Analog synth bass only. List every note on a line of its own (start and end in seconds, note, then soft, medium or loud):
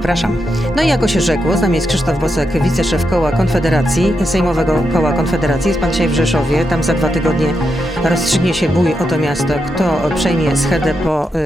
0.11 0.36 F3 medium
0.46 0.72 A#2 medium
0.82 1.16 C3 medium
1.18 1.43 F3 medium
1.53 1.87 F3 loud
1.89 2.15 C3 medium
2.25 2.50 F3 medium
2.61 2.76 C3 medium
2.96 3.12 F2 medium
3.32 3.57 A#2 medium
3.68 4.02 C3 medium
4.04 4.29 F3 medium
4.39 4.73 F3 medium
4.75 5.00 C3 loud
5.11 5.36 F3 medium
5.46 5.62 C3 medium
5.82 6.07 F3 medium
6.18 6.43 A#2 medium
6.54 6.87 C3 medium
6.89 7.15 F3 medium
7.25 7.59 F3 loud
7.61 7.86 C3 medium
7.96 8.22 F3 medium
8.32 8.47 C3 medium
8.68 8.83 F#2 medium
9.03 9.29 C3 medium
9.39 9.73 C#3 medium
9.75 10.00 F#3 medium
10.11 10.45 F#3 loud
10.46 10.72 C#3 loud
10.82 11.07 F#3 medium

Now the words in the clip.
zapraszam. No i jako się rzekło, z nami jest Krzysztof Bosak, wiceszef koła Konfederacji, Sejmowego Koła Konfederacji. Jest pan dzisiaj w Rzeszowie. Tam za dwa tygodnie rozstrzygnie się bój o to miasto, kto przejmie schedę po